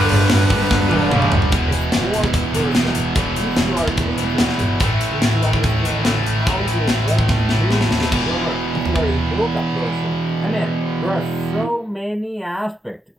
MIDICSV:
0, 0, Header, 1, 7, 480
1, 0, Start_track
1, 0, Key_signature, 1, "minor"
1, 0, Tempo, 410397
1, 1785, Time_signature, 4, 2, 24, 8
1, 5152, Tempo, 414079
1, 14829, End_track
2, 0, Start_track
2, 0, Title_t, "Lead electric guitar"
2, 0, Program_c, 0, 29
2, 0, Note_on_c, 0, 71, 86
2, 1261, Note_off_c, 0, 71, 0
2, 14829, End_track
3, 0, Start_track
3, 0, Title_t, "Tonewheel organ"
3, 0, Program_c, 1, 16
3, 0, Note_on_c, 1, 55, 73
3, 0, Note_on_c, 1, 62, 65
3, 0, Note_on_c, 1, 69, 79
3, 1749, Note_off_c, 1, 69, 0
3, 1751, Note_off_c, 1, 62, 0
3, 1754, Note_off_c, 1, 55, 0
3, 14829, End_track
4, 0, Start_track
4, 0, Title_t, "Distorted electric guitar"
4, 0, Program_c, 2, 30
4, 0, Note_on_c, 2, 43, 90
4, 0, Note_on_c, 2, 50, 94
4, 0, Note_on_c, 2, 55, 113
4, 1027, Note_off_c, 2, 55, 0
4, 1041, Note_on_c, 2, 55, 89
4, 1048, Note_off_c, 2, 43, 0
4, 1049, Note_off_c, 2, 50, 0
4, 1063, Note_on_c, 2, 50, 75
4, 1079, Note_on_c, 2, 43, 76
4, 1275, Note_off_c, 2, 43, 0
4, 1279, Note_off_c, 2, 55, 0
4, 1289, Note_on_c, 2, 43, 85
4, 1290, Note_off_c, 2, 50, 0
4, 1306, Note_on_c, 2, 50, 92
4, 1328, Note_on_c, 2, 55, 89
4, 1762, Note_off_c, 2, 43, 0
4, 1768, Note_on_c, 2, 40, 89
4, 1771, Note_off_c, 2, 50, 0
4, 1782, Note_off_c, 2, 55, 0
4, 1787, Note_on_c, 2, 47, 98
4, 1809, Note_on_c, 2, 52, 88
4, 2958, Note_off_c, 2, 52, 0
4, 2962, Note_off_c, 2, 40, 0
4, 2963, Note_on_c, 2, 52, 72
4, 2969, Note_off_c, 2, 47, 0
4, 2983, Note_on_c, 2, 47, 69
4, 3003, Note_on_c, 2, 40, 61
4, 3191, Note_off_c, 2, 40, 0
4, 3205, Note_on_c, 2, 40, 75
4, 3210, Note_off_c, 2, 47, 0
4, 3225, Note_on_c, 2, 47, 79
4, 3242, Note_off_c, 2, 52, 0
4, 3247, Note_on_c, 2, 52, 78
4, 3659, Note_off_c, 2, 40, 0
4, 3673, Note_on_c, 2, 40, 89
4, 3675, Note_off_c, 2, 47, 0
4, 3690, Note_on_c, 2, 47, 85
4, 3702, Note_off_c, 2, 52, 0
4, 3706, Note_on_c, 2, 52, 95
4, 4880, Note_off_c, 2, 40, 0
4, 4882, Note_off_c, 2, 52, 0
4, 4886, Note_on_c, 2, 52, 80
4, 4888, Note_off_c, 2, 47, 0
4, 4911, Note_on_c, 2, 47, 69
4, 4933, Note_on_c, 2, 40, 66
4, 5108, Note_off_c, 2, 40, 0
4, 5122, Note_on_c, 2, 40, 75
4, 5130, Note_off_c, 2, 47, 0
4, 5144, Note_on_c, 2, 47, 74
4, 5161, Note_off_c, 2, 52, 0
4, 5166, Note_on_c, 2, 52, 80
4, 5601, Note_off_c, 2, 40, 0
4, 5601, Note_off_c, 2, 47, 0
4, 5606, Note_on_c, 2, 45, 79
4, 5622, Note_off_c, 2, 52, 0
4, 5627, Note_on_c, 2, 52, 94
4, 5642, Note_on_c, 2, 57, 100
4, 6786, Note_off_c, 2, 57, 0
4, 6800, Note_on_c, 2, 57, 79
4, 6801, Note_off_c, 2, 45, 0
4, 6818, Note_off_c, 2, 52, 0
4, 6823, Note_on_c, 2, 52, 73
4, 6840, Note_on_c, 2, 45, 64
4, 7027, Note_off_c, 2, 45, 0
4, 7039, Note_off_c, 2, 57, 0
4, 7041, Note_on_c, 2, 45, 61
4, 7059, Note_off_c, 2, 52, 0
4, 7064, Note_on_c, 2, 52, 69
4, 7079, Note_on_c, 2, 57, 73
4, 7516, Note_off_c, 2, 45, 0
4, 7530, Note_on_c, 2, 45, 85
4, 7538, Note_off_c, 2, 57, 0
4, 7542, Note_off_c, 2, 52, 0
4, 7546, Note_on_c, 2, 52, 91
4, 7567, Note_on_c, 2, 57, 82
4, 8708, Note_off_c, 2, 57, 0
4, 8722, Note_on_c, 2, 57, 78
4, 8723, Note_off_c, 2, 45, 0
4, 8731, Note_off_c, 2, 52, 0
4, 8748, Note_on_c, 2, 52, 71
4, 8764, Note_on_c, 2, 45, 66
4, 8948, Note_off_c, 2, 45, 0
4, 8959, Note_off_c, 2, 57, 0
4, 8962, Note_on_c, 2, 45, 76
4, 8973, Note_off_c, 2, 52, 0
4, 8986, Note_on_c, 2, 52, 66
4, 8995, Note_on_c, 2, 57, 74
4, 9440, Note_off_c, 2, 45, 0
4, 9441, Note_on_c, 2, 40, 88
4, 9452, Note_off_c, 2, 52, 0
4, 9456, Note_off_c, 2, 57, 0
4, 9467, Note_on_c, 2, 47, 94
4, 9492, Note_on_c, 2, 52, 99
4, 13498, Note_off_c, 2, 40, 0
4, 13524, Note_off_c, 2, 47, 0
4, 13549, Note_off_c, 2, 52, 0
4, 14829, End_track
5, 0, Start_track
5, 0, Title_t, "Distorted electric guitar"
5, 0, Program_c, 3, 30
5, 591, Note_on_c, 3, 55, 99
5, 615, Note_on_c, 3, 50, 79
5, 632, Note_on_c, 3, 43, 75
5, 1275, Note_off_c, 3, 43, 0
5, 1293, Note_off_c, 3, 55, 0
5, 1301, Note_off_c, 3, 50, 0
5, 14829, End_track
6, 0, Start_track
6, 0, Title_t, "Double bass"
6, 0, Program_c, 4, 43
6, 130, Note_on_c, 4, 31, 95
6, 318, Note_off_c, 4, 31, 0
6, 365, Note_on_c, 4, 31, 105
6, 554, Note_off_c, 4, 31, 0
6, 586, Note_on_c, 4, 31, 88
6, 783, Note_off_c, 4, 31, 0
6, 831, Note_on_c, 4, 31, 88
6, 1025, Note_off_c, 4, 31, 0
6, 1079, Note_on_c, 4, 28, 90
6, 1269, Note_off_c, 4, 28, 0
6, 1313, Note_on_c, 4, 31, 89
6, 1506, Note_off_c, 4, 31, 0
6, 1565, Note_on_c, 4, 30, 98
6, 1753, Note_off_c, 4, 30, 0
6, 1784, Note_on_c, 4, 28, 97
6, 1952, Note_off_c, 4, 28, 0
6, 2020, Note_on_c, 4, 28, 79
6, 2189, Note_off_c, 4, 28, 0
6, 2283, Note_on_c, 4, 28, 89
6, 2445, Note_off_c, 4, 28, 0
6, 2515, Note_on_c, 4, 28, 93
6, 2680, Note_off_c, 4, 28, 0
6, 2727, Note_on_c, 4, 28, 91
6, 2901, Note_off_c, 4, 28, 0
6, 2978, Note_on_c, 4, 28, 83
6, 3149, Note_off_c, 4, 28, 0
6, 3208, Note_on_c, 4, 28, 82
6, 3382, Note_off_c, 4, 28, 0
6, 3452, Note_on_c, 4, 28, 91
6, 3625, Note_off_c, 4, 28, 0
6, 3693, Note_on_c, 4, 28, 95
6, 3866, Note_off_c, 4, 28, 0
6, 3923, Note_on_c, 4, 28, 82
6, 4100, Note_off_c, 4, 28, 0
6, 4172, Note_on_c, 4, 28, 96
6, 4346, Note_off_c, 4, 28, 0
6, 4410, Note_on_c, 4, 28, 87
6, 4585, Note_off_c, 4, 28, 0
6, 4645, Note_on_c, 4, 28, 82
6, 4822, Note_off_c, 4, 28, 0
6, 4891, Note_on_c, 4, 28, 74
6, 5067, Note_off_c, 4, 28, 0
6, 5135, Note_on_c, 4, 28, 86
6, 5309, Note_off_c, 4, 28, 0
6, 5370, Note_on_c, 4, 31, 87
6, 5545, Note_off_c, 4, 31, 0
6, 5618, Note_on_c, 4, 33, 86
6, 5790, Note_off_c, 4, 33, 0
6, 5849, Note_on_c, 4, 33, 78
6, 6023, Note_off_c, 4, 33, 0
6, 6090, Note_on_c, 4, 33, 92
6, 6264, Note_off_c, 4, 33, 0
6, 6343, Note_on_c, 4, 33, 82
6, 6512, Note_off_c, 4, 33, 0
6, 6583, Note_on_c, 4, 33, 88
6, 6752, Note_off_c, 4, 33, 0
6, 6822, Note_on_c, 4, 33, 82
6, 6991, Note_off_c, 4, 33, 0
6, 7055, Note_on_c, 4, 33, 82
6, 7227, Note_off_c, 4, 33, 0
6, 7309, Note_on_c, 4, 33, 83
6, 7476, Note_off_c, 4, 33, 0
6, 7544, Note_on_c, 4, 33, 89
6, 7712, Note_off_c, 4, 33, 0
6, 7771, Note_on_c, 4, 33, 76
6, 7944, Note_off_c, 4, 33, 0
6, 8022, Note_on_c, 4, 33, 91
6, 8191, Note_off_c, 4, 33, 0
6, 8270, Note_on_c, 4, 33, 89
6, 8436, Note_off_c, 4, 33, 0
6, 8499, Note_on_c, 4, 33, 73
6, 8669, Note_off_c, 4, 33, 0
6, 8751, Note_on_c, 4, 33, 75
6, 8917, Note_off_c, 4, 33, 0
6, 8984, Note_on_c, 4, 33, 85
6, 9153, Note_off_c, 4, 33, 0
6, 9221, Note_on_c, 4, 39, 82
6, 9390, Note_off_c, 4, 39, 0
6, 9462, Note_on_c, 4, 28, 88
6, 13197, Note_off_c, 4, 28, 0
6, 14829, End_track
7, 0, Start_track
7, 0, Title_t, "Drums"
7, 102, Note_on_c, 9, 46, 76
7, 219, Note_off_c, 9, 46, 0
7, 347, Note_on_c, 9, 38, 124
7, 347, Note_on_c, 9, 46, 95
7, 464, Note_off_c, 9, 38, 0
7, 464, Note_off_c, 9, 46, 0
7, 586, Note_on_c, 9, 46, 79
7, 588, Note_on_c, 9, 36, 93
7, 703, Note_off_c, 9, 46, 0
7, 705, Note_off_c, 9, 36, 0
7, 828, Note_on_c, 9, 36, 97
7, 832, Note_on_c, 9, 38, 64
7, 945, Note_off_c, 9, 36, 0
7, 949, Note_off_c, 9, 38, 0
7, 1064, Note_on_c, 9, 48, 86
7, 1181, Note_off_c, 9, 48, 0
7, 1304, Note_on_c, 9, 47, 106
7, 1421, Note_off_c, 9, 47, 0
7, 1427, Note_on_c, 9, 45, 93
7, 1540, Note_on_c, 9, 43, 105
7, 1544, Note_off_c, 9, 45, 0
7, 1657, Note_off_c, 9, 43, 0
7, 1662, Note_on_c, 9, 43, 87
7, 1778, Note_off_c, 9, 43, 0
7, 1778, Note_on_c, 9, 42, 88
7, 1783, Note_on_c, 9, 36, 112
7, 1895, Note_off_c, 9, 42, 0
7, 1900, Note_off_c, 9, 36, 0
7, 2015, Note_on_c, 9, 42, 67
7, 2132, Note_off_c, 9, 42, 0
7, 2247, Note_on_c, 9, 38, 111
7, 2247, Note_on_c, 9, 42, 86
7, 2364, Note_off_c, 9, 38, 0
7, 2364, Note_off_c, 9, 42, 0
7, 2497, Note_on_c, 9, 42, 68
7, 2614, Note_off_c, 9, 42, 0
7, 2614, Note_on_c, 9, 36, 74
7, 2731, Note_off_c, 9, 36, 0
7, 2731, Note_on_c, 9, 42, 79
7, 2735, Note_on_c, 9, 36, 89
7, 2848, Note_off_c, 9, 42, 0
7, 2852, Note_off_c, 9, 36, 0
7, 2975, Note_on_c, 9, 42, 64
7, 3092, Note_off_c, 9, 42, 0
7, 3213, Note_on_c, 9, 38, 108
7, 3213, Note_on_c, 9, 42, 87
7, 3330, Note_off_c, 9, 38, 0
7, 3330, Note_off_c, 9, 42, 0
7, 3337, Note_on_c, 9, 38, 34
7, 3448, Note_on_c, 9, 42, 64
7, 3454, Note_off_c, 9, 38, 0
7, 3565, Note_off_c, 9, 42, 0
7, 3690, Note_on_c, 9, 42, 85
7, 3693, Note_on_c, 9, 36, 112
7, 3807, Note_off_c, 9, 42, 0
7, 3810, Note_off_c, 9, 36, 0
7, 3933, Note_on_c, 9, 42, 68
7, 4050, Note_off_c, 9, 42, 0
7, 4170, Note_on_c, 9, 38, 107
7, 4170, Note_on_c, 9, 42, 88
7, 4287, Note_off_c, 9, 38, 0
7, 4287, Note_off_c, 9, 42, 0
7, 4407, Note_on_c, 9, 42, 63
7, 4524, Note_off_c, 9, 42, 0
7, 4533, Note_on_c, 9, 36, 66
7, 4645, Note_on_c, 9, 42, 70
7, 4650, Note_off_c, 9, 36, 0
7, 4651, Note_on_c, 9, 36, 86
7, 4762, Note_off_c, 9, 42, 0
7, 4768, Note_off_c, 9, 36, 0
7, 4885, Note_on_c, 9, 42, 64
7, 5002, Note_off_c, 9, 42, 0
7, 5127, Note_on_c, 9, 38, 115
7, 5127, Note_on_c, 9, 42, 82
7, 5243, Note_off_c, 9, 38, 0
7, 5243, Note_off_c, 9, 42, 0
7, 5249, Note_on_c, 9, 38, 32
7, 5365, Note_off_c, 9, 38, 0
7, 5365, Note_on_c, 9, 42, 53
7, 5481, Note_off_c, 9, 42, 0
7, 5608, Note_on_c, 9, 42, 78
7, 5616, Note_on_c, 9, 36, 105
7, 5724, Note_off_c, 9, 42, 0
7, 5732, Note_off_c, 9, 36, 0
7, 5849, Note_on_c, 9, 42, 57
7, 5965, Note_off_c, 9, 42, 0
7, 6094, Note_on_c, 9, 38, 116
7, 6094, Note_on_c, 9, 42, 79
7, 6210, Note_off_c, 9, 38, 0
7, 6210, Note_off_c, 9, 42, 0
7, 6334, Note_on_c, 9, 42, 56
7, 6450, Note_off_c, 9, 42, 0
7, 6461, Note_on_c, 9, 36, 74
7, 6577, Note_off_c, 9, 36, 0
7, 6578, Note_on_c, 9, 42, 73
7, 6583, Note_on_c, 9, 36, 77
7, 6694, Note_off_c, 9, 42, 0
7, 6699, Note_off_c, 9, 36, 0
7, 6828, Note_on_c, 9, 42, 61
7, 6944, Note_off_c, 9, 42, 0
7, 7057, Note_on_c, 9, 38, 112
7, 7057, Note_on_c, 9, 42, 86
7, 7173, Note_off_c, 9, 38, 0
7, 7173, Note_off_c, 9, 42, 0
7, 7306, Note_on_c, 9, 42, 56
7, 7422, Note_off_c, 9, 42, 0
7, 7544, Note_on_c, 9, 36, 111
7, 7544, Note_on_c, 9, 42, 77
7, 7660, Note_off_c, 9, 36, 0
7, 7660, Note_off_c, 9, 42, 0
7, 7785, Note_on_c, 9, 42, 63
7, 7901, Note_off_c, 9, 42, 0
7, 8016, Note_on_c, 9, 38, 105
7, 8016, Note_on_c, 9, 42, 78
7, 8132, Note_off_c, 9, 38, 0
7, 8132, Note_off_c, 9, 42, 0
7, 8249, Note_on_c, 9, 42, 64
7, 8365, Note_off_c, 9, 42, 0
7, 8375, Note_on_c, 9, 36, 70
7, 8490, Note_on_c, 9, 38, 50
7, 8491, Note_off_c, 9, 36, 0
7, 8498, Note_on_c, 9, 36, 90
7, 8606, Note_off_c, 9, 38, 0
7, 8614, Note_off_c, 9, 36, 0
7, 8730, Note_on_c, 9, 38, 69
7, 8846, Note_off_c, 9, 38, 0
7, 8978, Note_on_c, 9, 38, 76
7, 9094, Note_off_c, 9, 38, 0
7, 9098, Note_on_c, 9, 38, 70
7, 9213, Note_off_c, 9, 38, 0
7, 9213, Note_on_c, 9, 38, 80
7, 9328, Note_off_c, 9, 38, 0
7, 9336, Note_on_c, 9, 38, 76
7, 9452, Note_off_c, 9, 38, 0
7, 9459, Note_on_c, 9, 36, 92
7, 9462, Note_on_c, 9, 49, 83
7, 9575, Note_off_c, 9, 36, 0
7, 9578, Note_off_c, 9, 49, 0
7, 10191, Note_on_c, 9, 47, 54
7, 10306, Note_off_c, 9, 47, 0
7, 10310, Note_on_c, 9, 43, 71
7, 10426, Note_off_c, 9, 43, 0
7, 10427, Note_on_c, 9, 36, 70
7, 10543, Note_off_c, 9, 36, 0
7, 14829, End_track
0, 0, End_of_file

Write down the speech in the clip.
therapy, if you are a sport person, if you are interested into understanding how your body moves and work, if you are a yoga person, I mean, there are so many aspects